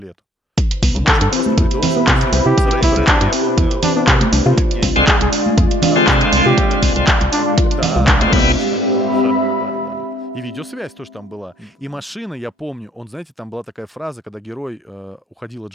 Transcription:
0.58 E4 B4 C5, kick, closed hi-hat
0.71 closed hi-hat
0.83 C2 B3, kick, open hi-hat
0.96 C2, closed hi-hat
1.08 A4, kick, clap, closed hi-hat
1.14 G4
1.21 G2 A4, closed hi-hat
1.26 E5 B5
1.33 C4, open hi-hat
1.46 high conga
1.58 E2 E4, kick, closed hi-hat
1.71 closed hi-hat
1.83 C4, open hi-hat, low conga
1.96 B3
2.08 C3, kick, clap, closed hi-hat
2.21 closed hi-hat
2.33 C2 C4, open hi-hat
2.46 C3 E4 G4
2.58 kick, closed hi-hat
2.71 closed hi-hat
2.83 C2 B3 E4, kick, open hi-hat
2.96 C2, closed hi-hat
3.08 D4, kick, clap, closed hi-hat
3.21 G2, closed hi-hat
3.33 C4, open hi-hat
3.58 E2 E4, kick, closed hi-hat
3.71 closed hi-hat
3.83 C4 D4, open hi-hat, low conga
3.96 B3 D4
4.08 C3, kick, clap, closed hi-hat
4.21 closed hi-hat, high conga
4.33 C2 G#3 D4 F4 D5, open hi-hat
4.46 C3 F4
4.58 kick, closed hi-hat
4.71 closed hi-hat
4.76 F5
4.83 C2 G#3 C4, kick, open hi-hat
4.96 C2 D3 G#3 C4 F4, closed hi-hat
5.08 G#4, kick, clap, closed hi-hat
5.21 C2 G#4, closed hi-hat
5.33 D4, open hi-hat
5.46 high conga
5.58 F2 F4, kick, closed hi-hat
5.71 closed hi-hat
5.82 D4, open hi-hat, low conga
5.96 D3 G#3 C4 F4 C6
6.08 C3, kick, clap, closed hi-hat
6.21 closed hi-hat
6.33 C2 D4, open hi-hat
6.46 C3 F4 G4
6.58 kick, closed hi-hat
6.71 closed hi-hat
6.83 C2 C4, kick, open hi-hat
6.96 C2 D3 G#3 C4 F4, closed hi-hat
7.08 kick, clap, closed hi-hat
7.21 C2, closed hi-hat
7.33 D4, open hi-hat
7.46 D4
7.58 F4, kick, closed hi-hat
7.71 closed hi-hat
7.82 F5, open hi-hat, low conga
7.96 C2 F4
8.08 D4, kick, clap, closed hi-hat
8.21 D3 G#3 C4 F4, closed hi-hat, high conga
8.32 C2 C3 G3 B3 C4 E4, kick, crash
8.41 G4
8.74 E5
8.81 B5

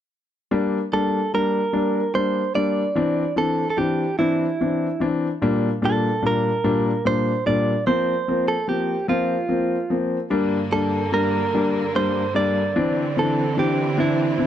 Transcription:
0.51 G3 A#3 D4
0.93 G3 A#3 D4 A4
1.33 G3 A#3 D4 A#4
1.73 G3 A#3 D4
2.14 G3 A#3 D4 C5
2.55 G3 A#3 D4 D5
2.95 E3 C4 D4
3.36 E3 C4 D4 A4
3.70 A4
3.77 E3 C4 D4 G4
4.19 E3 C4 D4 E4
4.61 E3 C4 D4
5.00 E3 C4 D4
5.42 A#2 G3 A#3 D4
5.82 A#2 G3 A#3 D4 A4
6.22 A#2 G3 A#3 D4
6.27 A#4
6.64 A#2 G3 A#3 D4
7.05 A#2 G3 A#3 D4 C5
7.46 A#2 G3 A#3 D4 D5
7.87 F3 A#3 C4 C5
8.28 F3 A#3 C4
8.48 A4
8.68 F3 A#3 C4 G4
9.08 F3 A#3 C4 F4
9.49 F3 A#3 C4
9.90 F3 A#3 C4
10.30 G2 D3 G3 A#3 D4
10.72 G3 A#3 D4 A4
11.12 G3 A#3 D4 A#4
11.54 G3 A#3 D4
11.95 G3 A#3 D4 C5
12.34 G3 A#3 D4 D5
12.76 D3 E3 C4 D4
13.17 E3 C4 D4 A4
13.57 E3 C4 D4 G4
13.97 E3 C4 D4 E4
14.38 E3 C4 D4

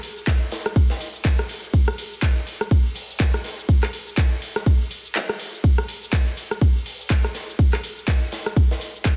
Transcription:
0.03 open hi-hat
0.18 cabasa
0.27 kick, snare, clap, ride, cabasa
0.42 cabasa
0.52 snare, open hi-hat, shaker
0.66 cross-stick, cabasa
0.76 kick, ride, cabasa
0.90 snare, cabasa, shaker
1.00 open hi-hat
1.15 cabasa, shaker
1.25 kick, snare, clap, ride, cabasa
1.39 cross-stick, cabasa
1.49 open hi-hat, shaker
1.64 cabasa
1.74 kick, ride, cabasa, shaker
1.88 cross-stick, cabasa
1.98 open hi-hat
2.13 cabasa
2.22 kick, snare, clap, ride, cabasa
2.37 cabasa
2.47 open hi-hat
2.61 cross-stick, cabasa
2.71 kick, ride, cabasa
2.86 cabasa
2.95 open hi-hat
3.11 cabasa
3.20 kick, snare, clap, ride, cabasa
3.34 cross-stick, closed hi-hat, cabasa
3.44 snare, open hi-hat, shaker
3.59 cabasa
3.69 kick, ride, cabasa
3.83 cross-stick, clap, cabasa
3.93 open hi-hat
4.08 cabasa
4.17 kick, snare, clap, ride, cabasa
4.33 cabasa
4.42 open hi-hat, shaker
4.56 cross-stick, snare, cabasa
4.66 kick, ride, cabasa
4.81 cabasa
4.91 open hi-hat, shaker
5.06 cabasa
5.15 snare, clap, ride, cabasa
5.29 cross-stick, cabasa
5.39 open hi-hat, shaker
5.55 cabasa
5.63 kick, ride, cabasa, shaker
5.78 cross-stick, cabasa
5.88 open hi-hat
6.03 cabasa
6.13 kick, snare, clap, ride, cabasa
6.28 cabasa
6.37 open hi-hat, shaker
6.51 cross-stick, cabasa
6.61 kick, ride, cabasa, shaker
6.77 cabasa
6.86 open hi-hat
7.01 cabasa
7.10 kick, snare, clap, ride, cabasa
7.24 cross-stick, closed hi-hat, cabasa
7.34 snare, open hi-hat, shaker
7.50 cabasa
7.59 kick, ride, cabasa
7.73 cross-stick, clap, cabasa
7.83 open hi-hat, shaker
7.98 cabasa
8.08 kick, snare, clap, ride, cabasa
8.23 cabasa
8.32 snare, open hi-hat, shaker
8.46 cross-stick, cabasa
8.56 kick, ride, cabasa
8.71 snare, cabasa, shaker
8.81 open hi-hat
8.95 cabasa, shaker
9.04 kick, snare, clap, ride, cabasa

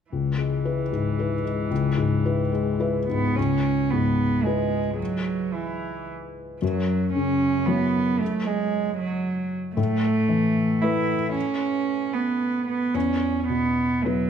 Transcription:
0.11 C#2 E3
0.38 G#3
0.65 E4 B4
0.92 G#2
1.19 E4 B4
1.44 G#3
1.71 C#2
1.98 G#2
2.25 E4 B4
2.52 G#3
2.80 E4 B4
3.08 G#2 B3
3.36 C#2 C#4
3.90 G#2 B3
4.44 G#3 E4 B4
4.98 F#3
5.53 E3
6.61 F#2 F#3
7.13 C#3 C#4
7.66 F#3 B3 E4 C#5
8.19 A3
8.45 G#3
8.98 F#3
9.75 A2 A3
10.29 E3
10.82 A3 E4 B4
11.34 C#4
12.13 B3
12.67 B3
12.94 E2 C#4
13.48 B2 B3
14.04 F#3 B3 E4 B4

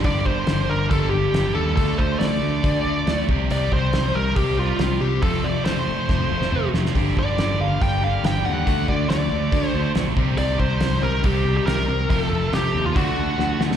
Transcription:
0.03 G1 G2 D3 G3 A#3 D4 D5, kick, open hi-hat
0.07 G4
0.25 G1 G2 D3 C5, kick
0.47 G1 G2 D3, snare, open hi-hat
0.69 G1 G2 D3 A#4
0.90 G1 G2 D3 G3 A4, kick, open hi-hat
1.10 G2 D3 G3 A#3 D4 G4
1.14 G2 D3
1.32 G1 G2 D3 G3 A#3 D4, snare, open hi-hat
1.37 G4
1.53 D#2 G2 D3 G3 A4
1.76 D2 D3 A3 D4 A4, kick, open hi-hat
1.80 F#4
1.98 D2 D3 A3 C5, kick
2.19 D2 D3 A3 D5, snare, open hi-hat
2.42 D2 D3 A3
2.62 D2 D3 A3 D4, kick, open hi-hat
2.84 D2 D3 A3 D4 F#4
2.88 D3
3.06 D2 D3 A3 D4 F#4, snare, open hi-hat
3.27 C2 C3 D#3 G3 C4, kick
3.31 G4
3.50 C2 C3 G3 C4 D5, open hi-hat
3.72 C2 C3 G3 C5, kick
3.93 C2 C3 G3, snare, open hi-hat
4.15 C2 C3 G3 A#4
4.36 C2 C3 D#3 G3 C4 G4, kick, open hi-hat
4.57 C3 D#3 G3 C4 F4 G4
4.79 C2 C3 G3, snare, open hi-hat
5.01 C2 C3 G3 C4 G4
5.22 F1 F2 C3 F3 A3 C4 F4 A4, kick, open hi-hat
5.44 F1 F2 C3 D5
5.65 F1 F2 C3 C5, snare, open hi-hat
5.88 F1 F2 C3
6.09 F1 F2 C3 F3, kick, snare
6.20 high tom
6.30 F1 F2 C3 F3 A3 C4 F4
6.42 snare
6.51 F1 F2 C3 F3 A3 C4 F4, mid tom
6.73 F1 F2 C3, snare
6.85 snare
6.94 G1 G2 D3 G3 A#3 D4 G4, kick, open hi-hat
7.17 G1 G2 D3 D5, kick
7.38 G1 G2 D3, snare, open hi-hat
7.59 G1 G2 D3 F5
7.80 G1 G2 D3 G3 G5, kick, open hi-hat
8.01 G2 D3 G3 A#3 D4 G4 F5
8.23 G1 G2 D3 G3 A#3 D4 G4 G5, snare, open hi-hat
8.45 D#2 G2 D3 G3 F#5
8.66 D2 D3 A3 D4, kick, open hi-hat
8.70 F#4
8.87 D2 D3 A3 D5, kick
9.09 D2 D3 A3 D5, snare, open hi-hat
9.31 D2 D3 A3
9.52 D2 D3 A3 D4, kick, open hi-hat
9.69 F#4 C5
9.74 D2 D3 A3 D4
9.94 A#1 D3 A3 D4 F#4, snare, open hi-hat
10.15 C2 C3 D#3 G3 C4 G4, kick
10.38 C2 C3 G3 C4 D5, open hi-hat
10.59 C2 C3 G3 C5, kick
10.80 C2 C3 G3, snare, open hi-hat
11.02 C2 C3 G3 A#4
11.23 C2 C3 D#3 G3 C4 G4, kick, open hi-hat
11.27 G4
11.44 C3 D#3 G3 C4 G4
11.49 C3
11.57 G4
11.66 C2 C3 G3 A#4, snare, open hi-hat
11.88 C2 C3 G3 C4
12.09 F1 F2 C3 F3 A3 C4 F4 A#4, kick, open hi-hat
12.22 A4
12.31 F1 F2 C3
12.52 F1 F2 C3 G4, snare, open hi-hat
12.74 D#2 F2 C3
12.86 F4
12.94 D2 D3 A3 D4 F#4, kick, open hi-hat
12.98 F#4
13.17 D2 D3 A3
13.38 D2 D3 A3, snare
13.60 D2 D3 A3, snare
13.71 snare

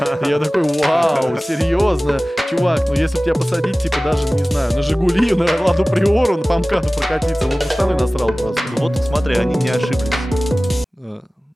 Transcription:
0.05 B4, closed hi-hat
0.25 A4, closed hi-hat
0.44 C#5, closed hi-hat
0.54 cross-stick
0.64 D5, closed hi-hat
0.69 closed hi-hat
0.74 closed hi-hat
0.78 closed hi-hat
0.83 F#5, clap
1.03 B4 E5, closed hi-hat
1.09 closed hi-hat
1.15 closed hi-hat
1.21 A4, closed hi-hat
1.41 open hi-hat
1.60 B1 C#5, closed hi-hat
1.80 B1 F#4, closed hi-hat
1.99 A4, closed hi-hat
2.09 cross-stick
2.19 B4, closed hi-hat
2.38 C#5, cross-stick, clap, closed hi-hat
2.48 closed hi-hat
2.57 B2 C#5, closed hi-hat
2.76 B1 C#5, closed hi-hat
2.87 closed hi-hat
2.96 B1, closed hi-hat
3.16 B4, closed hi-hat
3.35 B2 A4, closed hi-hat
3.41 closed hi-hat
3.48 closed hi-hat
3.53 B4, closed hi-hat
3.64 cross-stick
3.73 B1 C#5, closed hi-hat
3.80 closed hi-hat
3.86 closed hi-hat
3.93 F#5, cross-stick, clap, closed hi-hat
4.12 B1 A4 E5, closed hi-hat
4.17 closed hi-hat
4.22 closed hi-hat
4.27 closed hi-hat
4.32 F#2 B4, closed hi-hat
4.38 closed hi-hat
4.45 closed hi-hat
4.51 B1, open hi-hat
4.70 A1 D5, closed hi-hat
4.89 A1 G4, closed hi-hat
5.09 A4, closed hi-hat
5.19 cross-stick
5.29 B4, closed hi-hat
5.38 C#2
5.48 D5, cross-stick, clap, closed hi-hat
5.57 closed hi-hat
5.67 C#2 C#5, closed hi-hat
5.86 A2 C#5, closed hi-hat
5.96 closed hi-hat
6.06 C#2, closed hi-hat
6.24 B4, closed hi-hat
6.44 A1 A4, closed hi-hat
6.64 C#5, closed hi-hat
6.74 cross-stick
6.83 A1 D5, closed hi-hat
6.88 closed hi-hat
6.93 closed hi-hat
6.98 closed hi-hat
7.02 F#5, clap, closed hi-hat
7.22 A1 B4 E5, closed hi-hat
7.28 closed hi-hat
7.35 closed hi-hat
7.41 A1 A4, snare, closed hi-hat
7.51 snare
7.61 snare, open hi-hat
7.70 snare
7.80 B1 C#2 B2 C#3 F#3 B3 C#5, closed hi-hat
7.99 B1 F#4, closed hi-hat
8.19 A4, closed hi-hat
8.28 cross-stick
8.38 B4, closed hi-hat
8.57 cross-stick, clap, closed hi-hat
8.67 closed hi-hat
8.77 B2 C#5, closed hi-hat
8.96 B1 C#5, closed hi-hat
9.06 closed hi-hat
9.15 B1, closed hi-hat
9.35 C#2 B2 F#3 B4, closed hi-hat
9.54 B2 A4, closed hi-hat
9.61 closed hi-hat
9.67 closed hi-hat
9.73 B4, closed hi-hat
9.83 cross-stick
9.93 B1 C#5, closed hi-hat
9.99 closed hi-hat
10.06 closed hi-hat
10.12 cross-stick, clap, closed hi-hat
10.31 B1 A4, closed hi-hat
10.36 closed hi-hat
10.41 closed hi-hat
10.46 closed hi-hat
10.51 F#2 B4, closed hi-hat
10.57 closed hi-hat
10.64 closed hi-hat
10.70 B1, open hi-hat

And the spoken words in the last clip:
И я такой, вау, серьезно, чувак, ну если бы тебя посадить, типа, даже, не знаю, на Жигули, на Ладу Приору, на Памкаду прокатиться, он бы штаны насрал просто. Ну вот, смотри, они не ошиблись э,